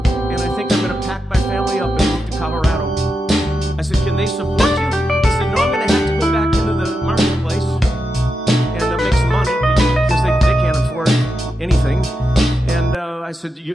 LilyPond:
<<
  \new Staff \with { instrumentName = "Electric slide guitar" } { \time 4/4 \key e \minor \tempo 4 = 93 e'8 r2. r8 | r2. d''16 a'16 g'16 d''16 | a'16 g'16 d''16 a'16 g'8 e'2~ e'8 | r4. a'16 b'16 ais'16 a'16 b'16 dis''16 b'16 dis''16 a''16 dis''16 |
dis''4 r2. | }
  \new Staff \with { instrumentName = "Tonewheel organ" } { \time 4/4 \key e \minor <b c' g'>4. r8 <b c' g'>4~ <b c' g'>16 r16 <b c' g'>8 | <g d' fis'>4. r8 <g d' fis'>4~ <g d' fis'>16 r16 <g d' fis'>8 | <g d' fis''>4. r8 <g d' fis'>4~ <g d' fis'>16 r16 <g d' fis'>8 | <a dis' fis'>4. r8 <a dis' fis'>4~ <a dis' fis'>16 r16 <a dis' fis'>8 |
<a dis' fis'>4. r8 <a dis' fis'>4~ <a dis' fis'>16 r16 <a dis' fis'>8 | }
  \new Staff \with { instrumentName = "Fingered electric bass" } { \clef bass \time 4/4 \key e \minor a,,8 a,,16 r16 a,16 g,,8. a,,8 r16 a,,4~ a,,16 | e,,8 e,,16 r16 e,16 d,8. e,,8 r16 e,,4~ e,,16 | e,,8 e,,16 r16 e,16 d,8. e,,8 r16 e,,4~ e,,16 | b,,8 b,,16 r16 b,16 a,,8. b,,8 r16 b,,4~ b,,16 |
b,,8 b,,16 r16 b,16 a,,8. b,,8 r16 b,,4~ b,,16 | }
  \new DrumStaff \with { instrumentName = "Drums" } \drummode { \time 4/4 <hh bd>8 hh8 <hh sn tamb>8 hh8 <hh bd>8 hh8 <hh bd sn tamb>8 hh8 | <hh bd>8 hh8 <hh sn tamb>8 hh8 <hh bd>8 hh8 <hh bd sn tamb>8 hh8 | <hh bd>8 hh8 <hh sn tamb>8 hh8 <hh bd>8 hh8 <hh sn tamb>8 hh8 | <hh bd>8 hh8 <hh sn tamb>8 hh16 sn16 <hh bd>8 hh8 <hh bd sn tamb>8 hh8 |
<hh bd>8 hh8 <hh sn tamb>8 hh8 <hh bd>8 hh8 <hh bd sn tamb>8 hh8 | }
>>